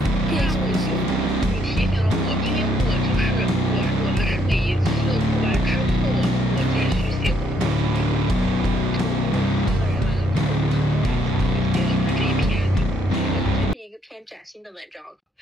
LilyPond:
<<
  \new Staff \with { instrumentName = "Distorted electric guitar" } { \clef bass \time 4/4 \key d \lydian \tempo 4 = 87 <b,, fis, b,>4. <c, g, c>8 <b,, fis,>8 <b,, fis,>8 <c, g, c>4 | <b,, fis, b,>4. <c, g, c>8 <b,, fis,>8 <b,, fis,>8 <d, a, d>4 | <b,, fis, b,>4. <c, g, c>8 <b,, fis,>8 <b,, fis,>8 <d, a, d>4 | <b,, fis, b,>4. <c, g, c>8 <b,, fis,>8 <b,, fis,>8 <d, a, d>4 |
<b,, fis, b,>4. <c, g, c>8 <b,, fis,>8 <b,, fis,>8 <c, g, c>4 | }
  \new Staff \with { instrumentName = "Distorted electric guitar" } { \clef bass \time 4/4 \key d \lydian <b,, fis, b,>4. <c, g, c>8 <b,, fis,>8 <b,, fis,>8 <c, g, c>4 | <b,, fis, b,>4. <c, g, c>8 <b,, fis,>8 <b,, fis,>8 <d, a, d>4 | <b,, fis, b,>4. <c, g, c>8 <b,, fis,>8 <b,, fis,>8 <d, a, d>4 | <b,, fis, b,>4. <c, g, c>8 <b,, fis,>8 <b,, fis,>8 <d, a, d>4 |
<b,, fis, b,>4. <c, g, c>8 <b,, fis,>8 <b,, fis,>8 <c, g, c>4 | }
  \new Staff \with { instrumentName = "Picked electric bass" } { \clef bass \time 4/4 \key d \lydian b,,,4. c,,8 b,,,8 b,,,8 c,,4 | b,,,4. c,,8 b,,,8 b,,,8 d,,4 | b,,,4. c,,8 b,,,8 b,,,8 d,,4 | b,,,4. c,,8 b,,,8 b,,,8 d,,4 |
b,,,4. c,,8 b,,,8 b,,,8 c,,4 | }
  \new DrumStaff \with { instrumentName = "Drums" } \drummode { \time 4/4 <bd cymr>8 <bd cymr>8 <cymr sn>8 cymr16 sn16 <bd cymr>8 <bd cymr>8 <cymr sn>8 cymr8 | <bd cymr>8 <bd cymr>8 <cymr sn>8 cymr8 <bd cymr>8 <bd cymr>8 <cymr sn>8 cymr8 | <bd cymr>8 <bd cymr>8 <cymr sn>8 cymr16 sn16 <bd cymr>8 <bd cymr>8 <cymr sn>8 cymr8 | <bd cymr>8 <bd cymr>8 <cymr sn>8 cymr8 <bd cymr>8 <bd cymr>8 <cymr sn>8 cymr8 |
<bd cymr>8 <bd cymr>8 <cymr sn>8 cymr16 sn16 <bd cymr>8 <bd cymr>8 sn16 tommh16 toml16 tomfh16 | }
>>